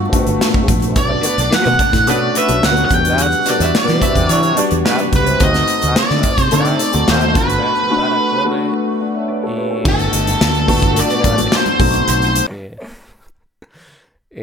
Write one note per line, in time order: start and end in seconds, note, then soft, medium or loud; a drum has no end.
0.00 0.12 A3 medium
0.00 0.13 B3 medium
0.00 0.13 D4 medium
0.00 0.98 F4 medium
0.00 0.13 F#4 medium
0.12 0.73 A3 medium
0.12 0.74 B3 medium
0.12 0.74 D4 medium
0.12 0.74 F#4 medium
0.12 kick medium
0.12 closed hi-hat medium
0.27 0.37 G1 medium
0.27 closed hi-hat soft
0.41 snare medium
0.54 kick medium
0.68 0.96 A#1 medium
0.68 kick medium
0.68 closed hi-hat medium
0.82 closed hi-hat soft
0.95 1.17 B1 medium
0.95 1.77 A3 medium
0.95 1.77 B3 medium
0.95 1.78 D4 medium
0.95 1.78 F#4 medium
0.95 1.54 D5 medium
0.95 kick loud
0.95 closed hi-hat medium
1.23 1.35 B3 medium
1.23 1.35 B4 medium
1.23 closed hi-hat medium
1.38 1.48 B1 medium
1.38 1.50 D4 medium
1.38 1.49 D5 medium
1.38 closed hi-hat soft
1.53 2.10 F#5 medium
1.53 snare loud
1.65 1.76 B2 medium
1.65 closed hi-hat soft
1.79 1.91 D4 medium
1.79 1.91 D5 medium
1.79 kick medium
1.79 closed hi-hat medium
1.93 2.07 A2 medium
1.93 kick medium
1.93 snare soft
1.93 closed hi-hat soft
2.07 2.28 B2 medium
2.07 2.38 A3 medium
2.07 2.19 B3 medium
2.07 2.38 C#4 medium
2.07 2.38 D4 medium
2.07 2.39 F#4 medium
2.07 2.19 B4 medium
2.07 2.37 D5 medium
2.07 closed hi-hat medium
2.35 2.58 B3 medium
2.35 2.58 B4 medium
2.35 2.65 E5 medium
2.35 closed hi-hat medium
2.48 2.59 B1 medium
2.48 2.90 A3 medium
2.48 2.91 C#4 medium
2.48 2.89 D4 medium
2.48 2.90 F#4 medium
2.48 closed hi-hat soft
2.63 2.84 D2 medium
2.63 2.84 F#5 medium
2.63 snare medium
2.77 closed hi-hat soft
2.85 2.91 F#5 medium
2.90 3.32 E2 medium
2.90 3.35 G3 medium
2.90 3.35 B3 medium
2.90 3.35 D4 medium
2.90 3.35 F#4 medium
2.90 3.21 G5 medium
2.90 kick medium
2.90 closed hi-hat medium
3.05 closed hi-hat soft
3.18 3.49 F#5 loud
3.18 closed hi-hat medium
3.32 closed hi-hat soft
3.45 3.86 G3 medium
3.45 3.86 B3 medium
3.45 3.87 D4 medium
3.45 3.58 D4 medium
3.45 3.87 F#4 medium
3.45 3.58 D5 medium
3.45 closed hi-hat medium
3.49 3.76 D5 medium
3.60 3.70 E2 medium
3.60 3.71 E4 medium
3.60 3.71 E5 medium
3.60 closed hi-hat soft
3.75 4.31 D5 medium
3.75 snare loud
3.88 3.99 E3 medium
3.88 snare soft
3.88 closed hi-hat soft
4.00 4.08 F#3 soft
4.00 4.42 B3 medium
4.00 4.42 D4 medium
4.00 4.13 E4 medium
4.00 4.42 F#4 medium
4.00 4.13 E5 medium
4.00 kick medium
4.00 closed hi-hat medium
4.07 4.45 G3 medium
4.16 4.26 E2 medium
4.16 kick medium
4.16 closed hi-hat soft
4.29 4.50 E3 medium
4.29 4.41 D4 medium
4.29 4.55 C#5 medium
4.29 4.41 D5 medium
4.29 closed hi-hat medium
4.43 closed hi-hat soft
4.56 5.18 G3 medium
4.56 5.18 B3 medium
4.56 4.79 D4 loud
4.56 5.18 D4 medium
4.56 5.18 F#4 medium
4.56 4.79 D5 medium
4.56 closed hi-hat medium
4.71 4.82 E2 medium
4.71 closed hi-hat soft
4.84 5.07 B3 medium
4.84 5.07 B4 loud
4.84 snare loud
4.99 closed hi-hat soft
5.13 5.34 C#2 medium
5.13 5.43 B4 medium
5.13 kick medium
5.13 closed hi-hat medium
5.27 closed hi-hat soft
5.40 5.62 D2 loud
5.40 6.22 A3 medium
5.40 6.22 C4 medium
5.40 6.22 D#4 medium
5.40 6.22 F#4 medium
5.40 5.98 D#5 loud
5.40 kick loud
5.40 closed hi-hat medium
5.54 snare soft
5.54 closed hi-hat soft
5.67 closed hi-hat medium
5.82 5.93 D2 medium
5.82 closed hi-hat soft
5.96 6.42 D5 loud
5.96 snare loud
6.10 6.21 D3 medium
6.10 snare soft
6.23 kick medium
6.23 closed hi-hat medium
6.38 6.48 C3 medium
6.38 kick medium
6.38 closed hi-hat soft
6.42 6.53 C5 loud
6.51 6.73 D3 medium
6.51 6.82 A3 medium
6.51 6.83 C4 medium
6.51 6.83 D#4 medium
6.51 6.83 A4 medium
6.51 7.10 D5 medium
6.51 closed hi-hat medium
6.65 closed hi-hat soft
6.79 closed hi-hat medium
6.92 7.04 D2 medium
6.92 7.33 A3 medium
6.92 7.35 C4 medium
6.92 7.35 D#4 medium
6.92 7.35 F#4 medium
6.92 closed hi-hat soft
7.08 7.37 D#2 medium
7.08 7.37 C5 medium
7.08 snare loud
7.21 closed hi-hat soft
7.34 7.56 G1 medium
7.34 7.79 A3 medium
7.34 7.79 B3 medium
7.34 7.79 D4 medium
7.34 7.42 F4 medium
7.34 8.43 B4 medium
7.34 kick medium
7.34 closed hi-hat medium
7.41 7.83 F#4 medium
7.50 closed hi-hat soft
7.90 8.31 A3 medium
7.90 8.31 B3 medium
7.90 8.31 D4 medium
7.90 8.32 F#4 medium
8.45 8.86 A3 medium
8.45 8.87 B3 medium
8.45 8.87 D4 medium
8.45 8.87 F#4 medium
9.00 9.15 D5 soft
9.00 9.14 F#5 medium
9.14 9.29 C#5 medium
9.14 9.28 E5 medium
9.28 9.43 B4 medium
9.28 9.42 D5 medium
9.43 9.57 A4 medium
9.43 9.56 C#5 medium
9.57 9.71 G4 medium
9.57 9.70 B4 medium
9.71 9.84 F#4 soft
9.71 9.97 A4 medium
9.84 10.06 G1 medium
9.84 10.46 A3 medium
9.84 10.46 B3 medium
9.84 10.46 D4 medium
9.84 10.46 F#4 medium
9.84 kick loud
9.84 crash medium
9.84 low conga medium
9.88 11.00 A4 medium
9.99 closed hi-hat soft
9.99 muted conga soft
10.13 10.34 G1 medium
10.13 closed hi-hat medium
10.27 closed hi-hat medium
10.27 high conga medium
10.41 10.70 D2 medium
10.41 snare loud
10.55 closed hi-hat soft
10.67 11.00 G1 medium
10.67 11.19 A3 medium
10.67 11.19 B3 medium
10.67 11.19 D4 medium
10.67 11.19 F#4 loud
10.67 kick medium
10.67 open hi-hat medium
10.67 high conga soft
10.67 low conga medium
10.82 kick medium
10.82 closed hi-hat soft
10.96 11.55 D5 medium
10.96 closed hi-hat medium
11.10 closed hi-hat soft
11.10 muted conga soft
11.24 11.45 A1 medium
11.24 kick medium
11.24 closed hi-hat medium
11.24 high conga medium
11.37 11.78 A3 medium
11.37 11.79 B3 medium
11.37 11.80 D4 medium
11.37 11.79 F#4 medium
11.37 closed hi-hat medium
11.37 high conga medium
11.52 12.09 C5 medium
11.52 snare loud
11.66 closed hi-hat soft
11.66 muted conga soft
11.66 high conga medium
11.80 12.01 B1 medium
11.80 12.47 A3 medium
11.80 12.47 C4 medium
11.80 12.47 D#4 medium
11.80 12.47 F#4 medium
11.80 kick medium
11.80 open hi-hat medium
11.94 closed hi-hat soft
11.94 high conga soft
12.08 12.40 B1 loud
12.08 12.47 C5 medium
12.08 closed hi-hat medium
12.08 muted conga soft
12.08 low conga medium
12.22 closed hi-hat soft
12.36 closed hi-hat medium